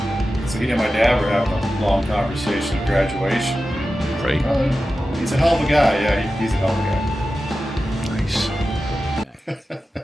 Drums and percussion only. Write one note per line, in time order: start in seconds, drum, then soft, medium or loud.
0.20 kick loud
0.35 kick loud
0.35 open hi-hat medium
0.77 snare loud
0.77 open hi-hat medium
1.04 kick loud
1.19 open hi-hat medium
1.46 kick loud
1.61 snare loud
1.61 open hi-hat medium
1.88 kick medium
2.02 kick loud
2.02 open hi-hat medium
2.45 snare loud
2.45 open hi-hat medium
2.61 snare soft
2.72 kick loud
2.87 kick loud
2.87 open hi-hat medium
3.30 snare loud
3.30 open hi-hat medium
3.71 high tom medium
4.00 snare medium
4.12 mid tom medium
4.40 kick medium
4.55 kick medium
4.70 snare medium
4.82 mid tom medium
4.90 kick medium
4.98 floor tom medium
5.13 snare medium
5.26 snare medium
5.32 floor tom medium
5.39 kick loud
5.39 crash loud
5.66 kick loud
5.66 open hi-hat medium
5.82 snare loud
5.82 open hi-hat medium
6.09 kick loud
6.09 open hi-hat medium
6.24 open hi-hat medium
6.51 kick medium
6.51 open hi-hat medium
6.66 snare loud
6.66 open hi-hat medium
6.93 kick medium
6.93 open hi-hat soft
7.07 kick loud
7.07 open hi-hat medium
7.35 open hi-hat medium
7.49 snare loud
7.49 open hi-hat medium
7.77 kick loud
7.77 open hi-hat medium
7.92 open hi-hat medium
8.19 kick loud
8.19 open hi-hat medium
8.34 snare loud
8.34 open hi-hat medium
8.61 kick loud
8.61 open hi-hat medium
8.76 kick loud
8.76 crash loud
9.03 open hi-hat medium
9.16 snare loud
9.16 open hi-hat medium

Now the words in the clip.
So he and my dad were having a long conversation at graduation. He's Right. like, oh, he's a hell of a guy. Yeah, he, he's a hell of a guy. nice. He's a hell of a guy.